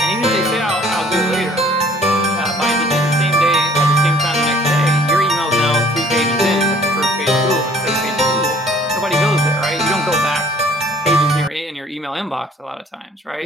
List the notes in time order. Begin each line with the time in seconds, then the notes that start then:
0.00 A#5
0.23 A2 C5
0.45 F#5
0.69 E5
0.83 A3
0.92 F#5
1.12 F#3 G5
1.33 F#5
1.57 C5
1.81 A5
2.02 G2 D5
2.24 G5
2.45 F5
2.62 A#3
2.69 G5
2.91 D3 A5
3.12 G5
3.33 D5
3.54 A#5
3.75 D3 D5
3.97 G5
4.20 F5
4.34 A#3
4.43 G5
4.65 D3 A5
4.87 G5
5.09 D5
5.30 A#5
5.51 A#2 D5
5.74 G5
5.96 F5
6.10 A#3
6.17 G5
6.39 G3 A5
6.61 G5
6.83 D5
7.03 A#5
7.27 C3 D#5
7.50 A5
7.75 G5
7.87 A3
7.95 A5
8.19 C4 A#5
8.44 A5
8.67 D#5
8.90 A5
9.13 D3 D5
9.38 G5
9.63 F5
9.79 A3
9.86 G5
10.12 D4 A5
10.36 G5
10.59 D5
10.81 A5
11.06 D3 D5
11.30 F#5